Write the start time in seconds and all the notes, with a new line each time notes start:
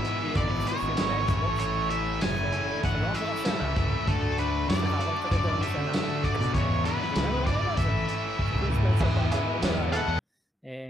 Already playing: E5
0.05 E2 B2 E3 G#3 B3 E4, closed hi-hat
0.35 G#1 E2 B2 E3 G#3 B3 E4 D5, kick, closed hi-hat
0.67 E2 B2 E3 G#3 B3 E4 C#5, closed hi-hat
0.82 G#1
0.97 E2 B2 E3 G#3 B3 E4, snare, closed hi-hat, tambourine
1.28 A1 A2 E3 A3 C#4 E4, kick, closed hi-hat
1.60 A2 E3 A3 C#4 E4 C#5, closed hi-hat
1.90 A2 E3 A3 C#4 E4 E5, closed hi-hat
2.21 F#1 A2 E3 A3 C#4 E4 G#5, snare, closed hi-hat, tambourine
2.52 A2 E3 A3 C#4 E4, closed hi-hat
2.83 A1 A2 E3 A3 C#4 E4 F#5, kick, closed hi-hat
3.14 A2 E3 A3 C#4 E4 E5, closed hi-hat
3.44 A2 E3 A3 C#4 E4, snare, closed hi-hat, tambourine
3.61 C#2
3.76 A2 E3 A3 C#4 E4, kick, closed hi-hat
4.07 D2 D3 A3 D4 F#4 A4, kick, closed hi-hat
4.38 D3 A3 D4 F#4 B4, closed hi-hat
4.69 F#2 D3 A3 D4 F#4 D5, snare, closed hi-hat, tambourine
5.00 D3 A3 D4 F#4, closed hi-hat
5.31 F#2 D3 A3 D4 F#4 D5, kick, closed hi-hat
5.61 D3 A3 D4 F#4 E5, closed hi-hat
5.77 D3
5.92 D3 A3 D4 F#4, snare, closed hi-hat, tambourine
6.23 D3 A3 D4 F#4 D5, kick, closed hi-hat
6.40 B2
6.54 E2 B2 E3 G#3 B3 E4 C#5, kick, closed hi-hat
6.84 E2 B2 E3 G#3 B3 E4 B4, closed hi-hat
7.02 snare
7.15 C#2 E2 B2 E3 G#3 B3 E4, snare, closed hi-hat, tambourine
7.46 E2 B2 E3 G#3 B3 E4 D5, kick, closed hi-hat
7.76 A1 A2 E3 A3 C#4 E4 E5, kick, closed hi-hat
8.08 A2 E3 A3 C#4 E4, closed hi-hat
8.39 A2 E3 A3 C#4 E4, kick
8.54 C#2, mid tom
8.70 A2 E3 A3 C#4 E4, mid tom
8.85 floor tom
9.00 E2 B2 E3 G#3 B3 E4 G#4 B4 E5 G#5, kick, crash
9.31 E2 B2 E3 G#3 B3 E4 G#4 B4 E5, closed hi-hat
9.62 E2 B2 E3 G#3 B3 E4 G#4 B4 E5, snare, closed hi-hat, tambourine
9.92 E2 B2 E3 G#3 B3 E4 G#4 A4 B4 E5 F#5, closed hi-hat
10.08 E2